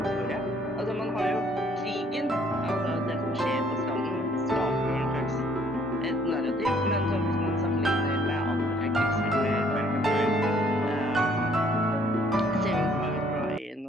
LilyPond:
<<
  \new Staff \with { instrumentName = "Grand piano" } { \time 6/8 \key a \dorian \tempo 4. = 54 <g' d'' g''>4. <fis' d'' fis''>8 <g' d'' g''>4 | <e'' c''' e'''>8 <d'' d'''>4 <c'' a'' c'''>4. | <a' e'' a''>4. r4. | \key e \dorian <b' g'' b''>4. <g'' e''' g'''>4. |
<eis'' d''' eis'''>8 <e'' e'''>4 <a' eis'' a''>8 <b' gis'' b''>4 | <fis'' cis''' fis'''>8 <e'' cis''' e'''>4 <d'' b'' d'''>8 <fis' d'' fis''>4 | }
  \new Staff \with { instrumentName = "Grand piano" } { \time 6/8 \key a \dorian b,,16 b,16 g16 d'16 g'16 d'16 g'16 d'8 d'16 g'16 d'16 | a,,16 e,16 g16 c'16 e'16 g'16 e'16 c'16 e'16 g'16 e'16 c'16 | c,16 c16 e16 c'16 e'16 c'16 e'16 c'16 e'16 c'16 e'16 c'16 | \key e \dorian g,,16 g,16 e16 b16 e'16 b16 e'16 b16 e'16 b16 e'16 b16 |
gis,,16 gis,16 gis16 b16 d'16 b16 gis16 gis,16 gis16 b16 d'16 b16 | a,,16 e,16 e16 a16 cis'16 e'16 b,,16 fis,16 d16 fis16 d'16 fis16 | }
>>